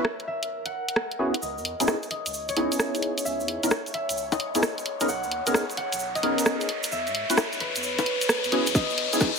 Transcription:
Already playing: A#4 C#5 E5
0.05 cross-stick
0.20 closed hi-hat
0.28 E5
0.43 closed hi-hat
0.65 F#5, closed hi-hat
0.89 closed hi-hat
0.96 cross-stick
1.11 closed hi-hat
1.19 B3 C#4 E4 F#4 G#4
1.34 closed hi-hat
1.42 C#2 C#5 D#5, riser, shaker
1.57 E2, shaker
1.65 open hi-hat
1.80 B1 B3 C#4 D#4 E4 G#4, closed hi-hat, shaker
1.88 cross-stick, high bongo, shaker
2.03 closed hi-hat, shaker
2.11 D#5, open hi-hat
2.26 C#2, closed hi-hat, shaker
2.34 shaker
2.49 C#5, closed hi-hat, shaker
2.57 C#2 B3 C#4 D#4 E4 G#4, open hi-hat
2.72 closed hi-hat, shaker
2.79 cross-stick, shaker
2.95 closed hi-hat, shaker
3.02 open hi-hat
3.18 closed hi-hat, shaker
3.25 C#2 E5, shaker
3.40 E2, shaker
3.48 open hi-hat
3.63 B1 B3 C#4 D#4 E4 A#4, closed hi-hat, shaker
3.71 cross-stick, high bongo, shaker
3.86 closed hi-hat, shaker
3.94 E5, open hi-hat
4.09 C#2, closed hi-hat, shaker
4.17 shaker
4.32 D#5, closed hi-hat, high bongo, shaker
4.40 open hi-hat
4.55 B3 C#4 D#4 E4 G#4, closed hi-hat, shaker
4.63 cross-stick, shaker
4.78 closed hi-hat, shaker
4.86 open hi-hat
5.01 B3 C#4 D#4 G#4 A#4, closed hi-hat, shaker
5.08 B1 F#5, shaker
5.23 D#2, shaker
5.31 open hi-hat
5.47 F#1 B3 C#4 D#4 G#4 A#4, closed hi-hat, shaker
5.54 cross-stick, high bongo, shaker
5.70 closed hi-hat, shaker
5.77 F#5, open hi-hat
5.92 B1, closed hi-hat, shaker
5.99 shaker
6.15 D#5, closed hi-hat, shaker
6.23 B1 B3 C#4 D#4 G#4 A#4, open hi-hat
6.38 closed hi-hat, shaker
6.46 cross-stick, shaker
6.61 closed hi-hat, shaker
6.69 open hi-hat
6.83 closed hi-hat, shaker
6.92 E2 E5, shaker
7.07 G#2, closed hi-hat, shaker
7.15 open hi-hat
7.30 C#2 B3 C#4 E4 F#4 B4, closed hi-hat, shaker
7.37 cross-stick, high bongo, shaker
7.53 closed hi-hat, shaker
7.60 B4, open hi-hat
7.76 E2, closed hi-hat, shaker
7.83 shaker
7.98 B4, closed hi-hat, high bongo, shaker
8.06 open hi-hat
8.21 closed hi-hat, shaker
8.29 cross-stick, shaker
8.44 E2, closed hi-hat, shaker
8.52 E1 B3 C#4 E4 F#4 G#4, open hi-hat
8.67 G#2, closed hi-hat, shaker
8.75 C#2 D#5, kick, snare, shaker
8.90 E2, shaker
8.98 open hi-hat
9.13 B1 B3 C#4 D#4 E4 G#4, closed hi-hat, shaker
9.20 kick, snare, high bongo, shaker

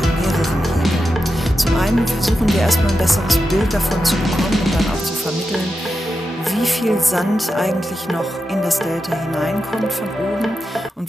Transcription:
Already playing: G1 E3 B3 F#4 G4
0.03 E4 B4 E5, kick, closed hi-hat
0.24 closed hi-hat
0.34 cross-stick
0.44 E1, closed hi-hat
0.65 cross-stick, closed hi-hat
0.75 E2
0.85 snare, closed hi-hat
1.05 closed hi-hat
1.16 E1, cross-stick
1.26 closed hi-hat
1.36 E1
1.46 kick, closed hi-hat
1.67 E1 E4 B4 E5, kick, closed hi-hat
1.87 closed hi-hat
1.98 cross-stick
2.07 closed hi-hat
2.28 kick, cross-stick, closed hi-hat
2.48 E2, snare, closed hi-hat
2.69 E4 B4 E5, cross-stick, closed hi-hat
2.79 kick
2.89 closed hi-hat
3.00 cross-stick
3.09 G1, closed hi-hat
3.30 E4 B4 E5, kick, closed hi-hat
3.50 closed hi-hat
3.61 kick, cross-stick
3.71 E1, closed hi-hat
3.91 cross-stick, closed hi-hat
4.02 E1
4.11 snare, closed hi-hat
4.25 snare
4.32 closed hi-hat
4.39 E1, snare
4.52 snare, closed hi-hat
4.66 snare
4.73 E1, kick, closed hi-hat
4.80 snare
4.93 E2 E3 B3 G4, downlifter
5.24 A4
5.54 cross-stick
5.85 B4, cross-stick
6.06 A4
6.47 cross-stick
6.56 B4
6.87 B4
7.18 cross-stick
7.49 D5, cross-stick
7.58 cross-stick
7.69 C5
8.10 cross-stick
8.20 C2 C3 E4 C5
8.51 D5
8.81 cross-stick
9.12 E5, cross-stick
9.32 D5
9.73 cross-stick
9.83 C5
10.14 D5
10.44 cross-stick
10.75 E5, cross-stick
10.85 cross-stick

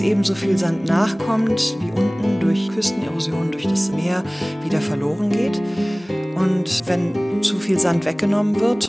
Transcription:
Already playing: A2 G3 C4 E4
0.41 G3 C4 E4
0.58 E3
0.88 G3 C4 E4
1.19 D3 C4 F#4 B4
1.49 C4 F#4 B4
1.80 A2
1.96 C4 F#4 B4
2.23 B3 E4 A4
2.41 G3
2.84 B3 E4 A4
3.02 D3
3.32 B3 E4 A4
3.63 G3 B3 E4 A4
3.92 B3 E4 A4
4.24 D3
4.41 B3 E4 A4
4.70 G#3 C#4 F4
4.86 A#2
5.30 G#3 C#4 F4
5.47 F3
5.77 G#3 C#4 F4
6.09 D#3 C#4 G4 C5
6.39 C#4 G4 C5
6.70 A#2
6.87 C#4 G4 C5
7.14 C4 D#4 G4
7.32 G#3
7.75 C4 D#4 G4
7.92 D#3
8.21 C4 D#4 G4
8.54 G#3 C4 D#4 G4
8.82 C4

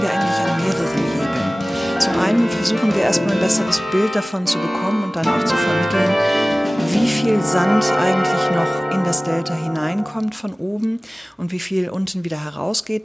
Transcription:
Already playing: A#1
0.06 E4 A#4 C#5 G5, ride
0.19 A1 A2 G3 A#3 C#4, kick, hi-hat pedal, ride
0.44 E4 A#4 C#5 G5, snare
0.57 C#2 A2 G3 A#3 C#4 E4 A#4, kick, ride
0.61 C#4
0.80 A#3 E4 G4 D5
0.97 E2 A2 G3 A#3 C#4 E4 A4, kick, hi-hat pedal, ride
1.19 C#4 G4 A#4 E5
1.23 ride
1.35 G2 A2 G3 A#3 C#4, kick, snare, ride
1.58 C#4 G4 A#4 F5, muted upright bass stroke, kick, crash
1.72 F2 A2 G3 A#3, hi-hat pedal
1.76 C#4
1.88 snare
1.96 E4 A#4 C#5 G5, ride
2.01 snare
2.11 D2 D3 F3 C4 D4 E4 A4, kick, ride
2.15 E4
2.35 A3 E4 F4 C5, ride
2.51 E2 D3 F3 C4 E4, kick, hi-hat pedal, ride
2.74 C4 F4 A4 D5, ride
2.89 F2 D3 F3 A3 C4 E4 F4 C5, kick, ride
3.01 D2
3.13 C2 F3 C4 D4 E4 C5
3.28 D2 D3 F3 A3 C4 E4 F4 C5, kick, hi-hat pedal, ride
3.54 A3 E4 F4 C5, ride
3.67 C4 G4 A4 D#5, kick, crash
4.43 F#3 A#3 C4 D4 F#4 A#4 D5
5.22 G1 D3 F3 G3 A3 A#3 D4 F4 A4, kick, ride
5.49 D3 F3 A#3 C4 F4 A4 C5, kick, crash
5.63 G#1 G3 A#3 F4 A4, hi-hat pedal
5.90 F3 A#3 D4 F4 A4 D5, ride
6.05 A1 A2 E3 G3 A3 D4 E4 G4 D5, kick, ride
6.33 A3 D4 E4 G4 A4
6.48 E2 A2 G3 D4 E4, hi-hat pedal
6.64 snare
6.77 C4 D4 F4 F#4 A#4, snare
6.89 D2 D3 F#3 A3 C4
6.93 D2 D3 C4 F#4 A#4 C5 F5 F#5, kick, snare, ride bell
7.03 C4

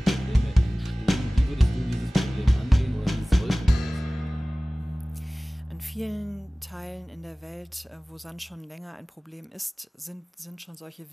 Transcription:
0.06 C2, snare, ride
0.35 kick, ride
0.56 A#1, kick, ride
0.85 ride
1.08 G1, snare, ride
1.38 G#1, kick, ride
1.61 A#1, kick, ride
1.92 ride
2.15 C2, snare, ride
2.48 kick, snare, ride
2.72 G#1, kick, snare
3.07 snare
3.32 A#1, kick, snare
3.50 snare
3.68 D#2, kick, crash

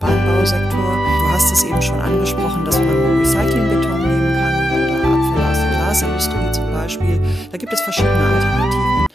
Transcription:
Already playing: B3 D4 G4
0.05 G1 G2 D3 G3 B3 D4 G4 B4 G5
0.39 G3 B3 D4 G4
0.71 G3 B3 D4 G4 B5
1.06 D2 G3 B3 D4 G4
1.39 B3
1.71 B1 D4 G4 B4 G5
2.05 G3 B3 D4 G4
2.38 G3 B3 D4 G4
2.69 C2 C3 E3 G3 C4 E4 G4 C5 E5
2.74 F#5
2.80 G5
3.05 C4 E4 G4
3.24 C2
3.38 C2 G3 C4 E4 G4
3.71 C4 E4 G4
4.03 C2 C4 G5
4.37 G4
4.70 G3 C4 E4 G4
5.03 C2 C4 E4 G4 A5
5.34 D2 D3 F#3 A3 D4 A4 D5 G5 A5
5.69 C4 D4 F#4 A4
5.89 D4
5.96 G5
6.01 A3 D4 F#4 A4 F#5
6.34 A1 D4 F#4 A4
6.68 A3
7.00 F#1 F#4
7.68 E5
7.97 G1 G2 D3 G3 B3 D4 G4 B4 G5
8.02 D5
8.31 G3 B3 D4 G4
8.52 B1
8.64 G4 B5
8.96 D2 G3 B3 D4 G4

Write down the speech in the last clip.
beim Bausektor. Du hast es eben schon angesprochen, dass man Recyclingbeton nehmen kann oder Abfälle aus der Glasindustrie zum Beispiel. Da gibt es verschiedene Alternativen.